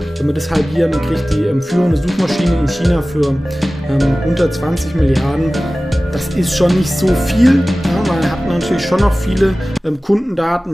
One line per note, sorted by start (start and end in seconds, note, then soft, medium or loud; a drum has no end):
0.00 0.89 E2 medium
0.00 0.93 G#4 loud
0.00 0.37 B4 loud
0.00 0.75 D5 medium
0.00 snare soft
0.16 closed hi-hat medium
0.37 0.53 B4 medium
0.55 snare loud
0.55 closed hi-hat medium
0.75 0.91 D5 medium
0.91 1.30 B1 medium
0.91 1.07 G#3 loud
0.91 1.08 B3 medium
0.91 1.08 D4 medium
0.91 1.13 G#4 loud
0.91 1.08 B4 loud
0.91 closed hi-hat medium
1.14 1.30 B4 loud
1.14 snare medium
1.31 1.50 G#2 medium
1.31 1.51 G#4 medium
1.31 closed hi-hat medium
1.69 1.85 G#3 medium
1.69 1.85 B3 medium
1.69 1.85 D4 medium
1.69 1.86 F4 loud
1.69 closed hi-hat medium
1.91 2.07 B4 medium
1.91 kick medium
2.08 snare medium
2.08 closed hi-hat medium
2.19 snare medium
2.19 closed hi-hat medium
2.28 2.82 G#3 medium
2.28 2.82 B3 medium
2.28 2.83 D4 medium
2.28 2.83 F4 medium
2.28 2.46 D5 medium
2.28 snare medium
2.28 closed hi-hat medium
2.38 snare medium
2.38 closed hi-hat medium
2.46 2.65 B1 medium
2.46 2.67 G#4 loud
2.46 closed hi-hat medium
2.68 2.84 B4 loud
2.68 snare medium
2.85 3.97 D2 medium
2.85 8.96 F3 medium
2.85 9.78 C4 medium
2.85 9.78 D4 medium
2.85 3.05 A4 loud
2.85 5.90 D5 medium
2.85 kick loud
2.85 closed hi-hat loud
3.23 closed hi-hat medium
3.45 3.61 C5 medium
3.62 snare loud
3.62 closed hi-hat medium
3.84 4.00 D5 medium
4.00 4.74 A1 medium
4.00 4.24 A3 medium
4.00 4.24 C4 medium
4.00 4.24 E4 medium
4.00 4.25 F4 medium
4.00 4.21 A4 loud
4.00 snare soft
4.00 closed hi-hat medium
4.22 4.38 C5 loud
4.39 4.59 A4 medium
4.39 closed hi-hat medium
4.77 4.96 D2 medium
4.77 closed hi-hat medium
4.98 5.89 D2 medium
4.98 5.15 C5 medium
4.98 kick medium
5.15 snare loud
5.15 closed hi-hat medium
5.36 5.53 D5 medium
5.53 5.69 A3 medium
5.53 5.69 C4 medium
5.53 5.70 E4 medium
5.53 5.70 F4 medium
5.53 5.74 A4 medium
5.53 snare medium
5.53 closed hi-hat medium
5.75 5.91 C5 loud
5.92 7.04 D2 medium
5.92 6.13 A4 loud
5.92 8.97 E5 medium
5.92 kick loud
5.92 closed hi-hat medium
6.15 snare soft
6.31 closed hi-hat medium
6.52 6.68 C5 medium
6.69 snare loud
6.69 closed hi-hat medium
6.91 7.07 D5 medium
7.06 7.46 A1 medium
7.06 7.23 A3 loud
7.06 7.23 C4 medium
7.06 7.23 E4 medium
7.06 7.24 F4 loud
7.06 7.28 A4 loud
7.06 closed hi-hat medium
7.30 7.46 C5 loud
7.30 snare medium
7.46 7.84 F2 medium
7.46 7.67 A4 medium
7.46 snare medium
7.46 closed hi-hat medium
7.67 snare loud
7.67 closed hi-hat medium
7.84 8.97 D2 medium
7.84 8.19 A3 medium
7.84 8.19 C4 medium
7.84 8.19 E4 medium
7.84 8.19 F4 medium
7.84 snare loud
7.84 closed hi-hat medium
8.05 8.22 C5 medium
8.05 snare loud
8.05 closed hi-hat medium
8.22 8.47 A3 medium
8.22 8.47 C4 medium
8.22 8.47 E4 medium
8.22 8.48 F4 loud
8.22 snare loud
8.22 closed hi-hat medium
8.45 8.61 D5 medium
8.61 8.77 A3 loud
8.61 8.77 C4 medium
8.61 8.77 E4 medium
8.61 8.78 F4 loud
8.61 8.82 A4 loud
8.61 closed hi-hat medium
8.83 8.99 C5 loud
8.99 9.78 A1 medium
8.99 9.78 A3 medium
8.99 9.20 A4 loud
8.99 9.78 B5 medium
8.99 kick loud
8.99 closed hi-hat medium
9.37 closed hi-hat medium
9.60 9.76 B4 medium